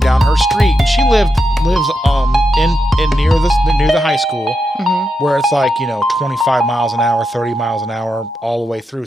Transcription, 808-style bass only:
0, 0, Header, 1, 2, 480
1, 0, Start_track
1, 0, Tempo, 387097
1, 983, Time_signature, 4, 2, 24, 8
1, 10932, End_track
2, 0, Start_track
2, 0, Title_t, "808-style bass"
2, 0, Program_c, 0, 38
2, 0, Note_on_c, 0, 36, 105
2, 244, Note_off_c, 0, 36, 0
2, 262, Note_on_c, 0, 32, 107
2, 493, Note_off_c, 0, 32, 0
2, 742, Note_on_c, 0, 32, 106
2, 973, Note_off_c, 0, 32, 0
2, 983, Note_on_c, 0, 29, 115
2, 1674, Note_off_c, 0, 29, 0
2, 1704, Note_on_c, 0, 29, 104
2, 2164, Note_off_c, 0, 29, 0
2, 2550, Note_on_c, 0, 29, 100
2, 3580, Note_off_c, 0, 29, 0
2, 3625, Note_on_c, 0, 29, 105
2, 3992, Note_on_c, 0, 41, 99
2, 4011, Note_off_c, 0, 29, 0
2, 4098, Note_off_c, 0, 41, 0
2, 4105, Note_on_c, 0, 29, 107
2, 4795, Note_off_c, 0, 29, 0
2, 10932, End_track
0, 0, End_of_file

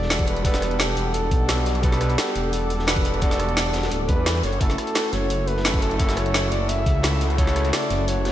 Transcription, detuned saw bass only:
0, 0, Header, 1, 2, 480
1, 0, Start_track
1, 0, Tempo, 346821
1, 620, Time_signature, 4, 2, 24, 8
1, 11508, End_track
2, 0, Start_track
2, 0, Title_t, "Detuned saw bass"
2, 0, Program_c, 0, 39
2, 0, Note_on_c, 0, 28, 98
2, 1322, Note_off_c, 0, 28, 0
2, 1339, Note_on_c, 0, 28, 96
2, 1801, Note_off_c, 0, 28, 0
2, 1818, Note_on_c, 0, 35, 104
2, 3001, Note_off_c, 0, 35, 0
2, 3261, Note_on_c, 0, 28, 98
2, 5162, Note_off_c, 0, 28, 0
2, 5178, Note_on_c, 0, 28, 97
2, 5396, Note_off_c, 0, 28, 0
2, 5418, Note_on_c, 0, 26, 79
2, 5657, Note_on_c, 0, 40, 87
2, 5677, Note_off_c, 0, 26, 0
2, 6120, Note_off_c, 0, 40, 0
2, 6138, Note_on_c, 0, 30, 82
2, 6356, Note_off_c, 0, 30, 0
2, 6377, Note_on_c, 0, 30, 104
2, 6595, Note_off_c, 0, 30, 0
2, 7098, Note_on_c, 0, 30, 99
2, 9001, Note_off_c, 0, 30, 0
2, 9020, Note_on_c, 0, 30, 101
2, 9481, Note_off_c, 0, 30, 0
2, 9498, Note_on_c, 0, 37, 102
2, 10680, Note_off_c, 0, 37, 0
2, 10938, Note_on_c, 0, 30, 97
2, 11508, Note_off_c, 0, 30, 0
2, 11508, End_track
0, 0, End_of_file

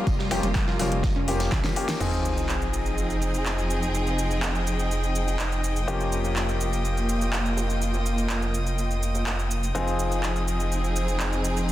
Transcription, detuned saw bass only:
0, 0, Header, 1, 2, 480
1, 0, Start_track
1, 0, Key_signature, -4, "minor"
1, 0, Tempo, 483871
1, 69, Time_signature, 4, 2, 24, 8
1, 11621, End_track
2, 0, Start_track
2, 0, Title_t, "Detuned saw bass"
2, 0, Program_c, 0, 39
2, 68, Note_on_c, 0, 29, 95
2, 395, Note_off_c, 0, 29, 0
2, 430, Note_on_c, 0, 29, 93
2, 755, Note_off_c, 0, 29, 0
2, 788, Note_on_c, 0, 29, 97
2, 1115, Note_off_c, 0, 29, 0
2, 1149, Note_on_c, 0, 29, 104
2, 1474, Note_off_c, 0, 29, 0
2, 1508, Note_on_c, 0, 36, 99
2, 1608, Note_off_c, 0, 36, 0
2, 1988, Note_on_c, 0, 29, 87
2, 5805, Note_off_c, 0, 29, 0
2, 5828, Note_on_c, 0, 29, 87
2, 9645, Note_off_c, 0, 29, 0
2, 9668, Note_on_c, 0, 29, 86
2, 11621, Note_off_c, 0, 29, 0
2, 11621, End_track
0, 0, End_of_file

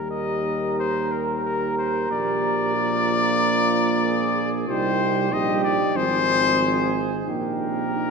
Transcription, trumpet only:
0, 0, Header, 1, 2, 480
1, 0, Start_track
1, 0, Key_signature, -3, "major"
1, 0, Tempo, 663717
1, 1528, Tempo, 643087
1, 1529, Time_signature, 4, 2, 24, 8
1, 4888, Tempo, 673401
1, 5947, End_track
2, 0, Start_track
2, 0, Title_t, "Trumpet"
2, 0, Program_c, 0, 56
2, 82, Note_on_c, 0, 75, 79
2, 558, Note_off_c, 0, 75, 0
2, 573, Note_on_c, 0, 72, 89
2, 808, Note_on_c, 0, 70, 70
2, 819, Note_off_c, 0, 72, 0
2, 1040, Note_off_c, 0, 70, 0
2, 1045, Note_on_c, 0, 70, 80
2, 1283, Note_off_c, 0, 70, 0
2, 1290, Note_on_c, 0, 72, 77
2, 1523, Note_off_c, 0, 72, 0
2, 1529, Note_on_c, 0, 74, 113
2, 3321, Note_off_c, 0, 74, 0
2, 3448, Note_on_c, 0, 72, 102
2, 3925, Note_on_c, 0, 75, 101
2, 3936, Note_off_c, 0, 72, 0
2, 4157, Note_off_c, 0, 75, 0
2, 4161, Note_on_c, 0, 74, 98
2, 4402, Note_on_c, 0, 72, 115
2, 4413, Note_off_c, 0, 74, 0
2, 5159, Note_off_c, 0, 72, 0
2, 5360, Note_on_c, 0, 70, 93
2, 5947, Note_off_c, 0, 70, 0
2, 5947, End_track
0, 0, End_of_file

